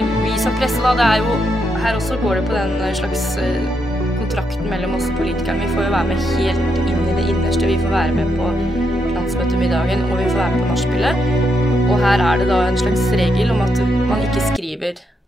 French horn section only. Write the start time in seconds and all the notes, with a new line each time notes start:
1.03 E3 C#4
2.21 F#3 D4
3.40 F#3 D4
4.59 E4 G4
9.35 F#4 B4
14.09 C#5 E5